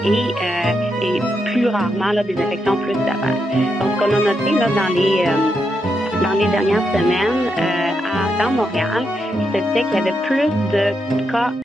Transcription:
X:1
M:4/4
L:1/16
Q:1/4=104
K:G#m
V:1 name="Violin section"
b2 c'2 d'2 b2 e' d' z6 | [K:G#phr] g2 f2 e2 d e f2 g ^b d' c' b d' | c'2 b2 a2 g a b2 a2 g2 f2 | g2 f2 e2 d e g2 f e d e f e |
d12 z4 |]
V:2 name="Violin section"
d4 d12 | [K:G#phr] d2 d2 d2 d2 d2 d2 d2 d2 | e2 e2 e2 e2 d2 d2 d2 d2 | e4 e4 d4 d4 |
d8 d6 z2 |]
V:3 name="Trumpet"
B2 c2 d2 B2 e d z6 | [K:G#phr] G2 F2 E2 D E F2 G ^B d c B d | c2 B2 A2 G A B2 A2 G2 F2 | G2 F2 E2 D E G2 F E D E F E |
D12 z4 |]
V:4 name="Viola section" clef=bass
G,4 G,12 | [K:G#phr] G,2 G,2 G,2 G,2 G,2 G,2 G,2 G,2 | G,2 G,2 G,2 G,2 A,2 A,2 A,2 A,2 | C4 C4 A,4 A,4 |
C8 ^B,6 z2 |]
V:5 name="Harpsichord"
z4 [G,B,D]4 z4 [G,B,D]4 | [K:G#phr] z4 [G,D]4 z4 [G,D]4 | z4 [G,CE]4 z4 D4 | z4 [G,CE]4 z4 [A,D]4 |
z4 [CD]4 z4 [G,^B,D]4 |]
V:6 name="Harpsichord" clef=bass
G,,4 A,,4 B,,4 A,,4 | [K:G#phr] ^B,,2 B,,2 B,,2 B,,2 B,,2 B,,2 B,,2 B,,2 | C,2 C,2 C,2 C,2 F,,2 F,,2 F,,2 F,,2 | E,,4 E,4 F,,4 A,,4 |
G,,4 G,4 G,,4 ^B,,4 |]
V:7 name="Cello section" clef=bass
G,,4 A,,4 B,,4 A,,4 | [K:G#phr] ^B,,2 B,,2 B,,2 B,,2 B,,2 B,,2 B,,2 B,,2 | C,2 C,2 C,2 C,2 F,,2 F,,2 F,,2 F,,2 | E,,4 E,4 F,,4 A,,4 |
G,,4 G,4 G,,4 ^B,,4 |]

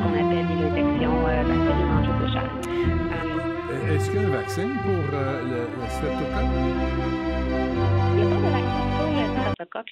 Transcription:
X:1
M:4/4
L:1/8
Q:1/4=126
K:C
V:1 name="Violin section"
F3 D B,2 E D | z2 e2 z2 e2 | z2 e2 z2 g2 | g g g g g g g g |
g g g g g g g g |]
V:2 name="Violin section"
F3 D B,2 E D | z2 c2 z2 c2 | z2 c2 z2 [Bd]2 | [ce] [ce] [ce] [ce] [ce] [ce] [ce] [ce] |
[Bd] [Bd] [Bd] [Bd] [Bd] [Bd] [Bd] [Bd] |]
V:3 name="Viola section"
F3 D B,2 E D | C3 F E3 F | G6 E D | C3 F E3 G |
F3 D B,2 D C |]
V:4 name="Cello section" clef=bass
F,3 D, B,,2 E, D, | A,,2 z2 E,,2 z2 | G,,2 z2 G,,2 z2 | C,2 C,2 C,2 C,2 |
G,,2 G,,2 G,,2 G,,2 |]
V:5 name="Double bass section" clef=bass
F,,3 D,, B,,,2 E,, D,, | A,,,2 z2 E,,,2 z2 | G,,,2 z2 G,,,2 z2 | C,,2 C,,2 C,,2 C,,2 |
G,,,2 G,,,2 G,,,2 G,,,2 |]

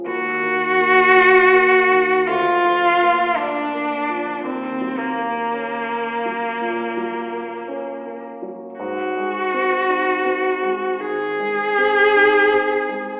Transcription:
X:1
M:4/4
L:1/8
Q:1/4=54
K:Ebdor
V:1 name="Cello"
G4 F2 =D2 | C B,6 z | G4 A4 |]
V:2 name="Grand piano"
(3E,, E, B, (3G B, E, (3=D,, F, B, (3=D B, F, | (3E,, G, B, (3D B, G, (3B,, G, B, (3D B, G, | (3A,, A, C (3E C A, (3E, A, C (3E C A, |]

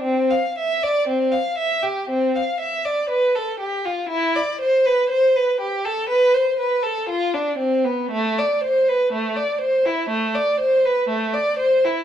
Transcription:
X:1
M:4/4
L:1/16
Q:1/4=60
K:C
V:1 name="Violin"
C f e d C f e G C f e d B A G F | E d c B c B G A B c B A F D C B, | [K:Am] A, d c B A, d c E A, d c B A, d c E |]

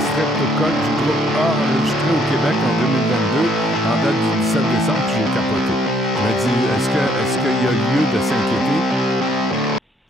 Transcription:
X:1
M:4/4
L:1/8
Q:1/4=98
K:Cmix
V:1 name="Distorted electric guitar" clef=bass
[D,,A,,D,] [D,,A,,D,] [D,,A,,D,] [D,,A,,D,] [D,,A,,D,] [D,,A,,D,] [D,,A,,D,] [D,,A,,D,] | [A,,E,A,] [A,,E,A,] [A,,E,A,] [A,,E,A,] [A,,E,A,] [A,,E,A,] [A,,E,A,] [A,,E,A,] | [C,G,C] [C,G,C] [C,G,C] [C,G,C] [C,G,C] [C,G,C] [C,G,C] [C,G,C] | [C,G,C] [C,G,C] [C,G,C] [C,G,C] [C,G,C] [C,G,C] [C,G,C] [D,,A,,D,] |]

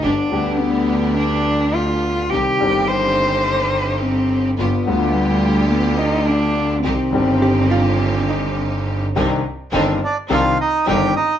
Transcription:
X:1
M:4/4
L:1/8
Q:1/4=106
K:Cm
V:1 name="Bandoneon"
z8 | z8 | z8 | z8 |
z3 [Dd] [Ff] [Ee] [Gg] [Ee] |]
V:2 name="Hollow-body jazz guitar"
z8 | z8 | z8 | z2 G F2 E3 |
z8 |]
V:3 name="String section"
[=B,DG] [B,DG]6- [B,DG] | [CEG] [CEG]6- [CEG] | [=B,FG] [B,FG]6- [B,FG] | [CEG] [CEG]6- [CEG] |
[CDE] z [CDE] z [CDE] z [CDE] z |]
V:4 name="Cello"
D2 =B,2 D2 F2 | G2 c4 C2 | =B,2 G,2 B, E D2 | C6 z2 |
z8 |]
V:5 name="Grand piano" clef=bass
[G,,,G,,D,G,=B,G] [D,,D,G,B,G]6- [D,,D,G,B,G] | [C,,C,E,G,CG] [G,,,G,,E,G,CG]6- [G,,,G,,E,G,CG] | [G,,,G,,D,G,=B,F] [D,,D,G,B,F]6- [D,,D,G,B,F] | [C,,C,E,G,CG] [G,,,G,,E,G,CG]6- [G,,,G,,E,G,CG] |
[C,,C,E,CDG] z [G,,,G,,E,CDG] z [C,,C,E,CDG] z [G,,,G,,E,CDG] z |]
V:6 name="Double bass" clef=bass
G,,, D,,6- D,, | C,, G,,,6- G,,, | G,,, D,,6- D,, | C,, G,,,6- G,,, |
C,, z G,,, z C,, z G,,, z |]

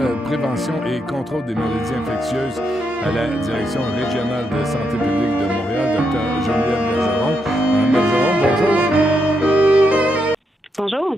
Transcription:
X:1
M:3/4
L:1/8
Q:1/4=122
K:Bb
V:1 name="Violin"
D4- D z | [K:Ebm] g2 f4 | e6 | =d2 f4 |
g2 f2 e2 | [K:Eb] e2 e2 d2 | e2 e4 |]
V:2 name="Cello"
B,4 z2 | [K:Ebm] B,2 E2 G F | E D C4 | B,2 =D2 F E |
D C B,4 | [K:Eb] C2 F2 A F | E2 G2 c B |]
V:3 name="Grand piano"
B,, d F, d F d | [K:Ebm] [E,,E,]2 [B,Ge]2 [B,Ge]2 | [E,,E,]2 [A,Ff]2 [A,Ff]2 | [=D,,=D,]2 [B,Ff]2 [B,Ff]2 |
[E,,E,]2 [B,Ge]2 [B,Ge]2 | [K:Eb] [A,,,A,,]2 [A,Fe]2 [A,,,A,,B,Fd]2 | [G,,,G,,]2 [B,Ee]2 [B,Ee]2 |]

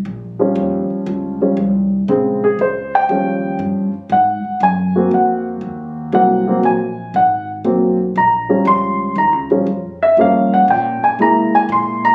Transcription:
X:1
M:4/4
L:1/8
Q:"Swing" 1/4=119
K:Ab
V:1 name="Grand piano"
z8 | z A c g3 z2 | _g2 a2 g z3 | _g2 a2 g z3 |
b2 c'2 b z2 _f | f _g =g a b ^g c' b |]
V:2 name="Grand piano"
z [F,G,D]4 [F,G,D] z2 | [D,A,C] z3 [F,G,D]3 z | z3 [B,C_G]4- [B,CG] | [_G,B,C] [G,B,C] z4 [G,B,C] z |
z [F,G,D]3 z [F,G,D] z2 | [F,B,D]4 [^G,B,=E]4 |]
V:3 name="Upright bass" clef=bass
B,,,2 E,, z D,,2 C,,2 | B,,,2 D,,2 E,,2 G,, z | A,, z _G,,2 F,,2 E,,2 | C,,2 B,,,2 A,,,2 _C,,2 |
B,,,2 D,,2 (3E,, D,, B,,, F,,2 | G,,2 B,, z C, z B,,2 |]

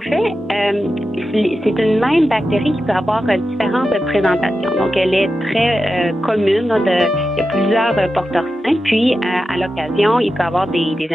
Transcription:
X:1
M:4/4
L:1/16
Q:"Swing" 1/4=153
K:Gmix
V:1 name="Grand piano"
z12 D2 E2- | E z12 z3 | z4 B2 d4 e4 d2 | c12 z4 |
z4 B2 d4 e2 d4 | c6 z8 z2 | z16 |]
V:2 name="Grand piano"
[G,,F,A,B,E]8 [G,,F,_A,B,]8 | [C,,C,E,A,]8 [D,,A,,E,^F,B,C]8 | [G,,B,]4 [F,G,A,B,]2 z2 [D,,D,]4 [F,G,A,B,]2 z2 | C,,4 [E,_B,CD]2 z2 G,,,4 [E,B,CD]2 z2 |
G,,4 [G,A,B,F]2 z2 D,,4 [G,A,B,F]2 z2 | D,,4 [CDF]2 z2 G,,4 [G,A,B,F]2 z2 | C,,4 [E,_B,CD]2 z2 G,,,4 [E,B,CD]2 z2 |]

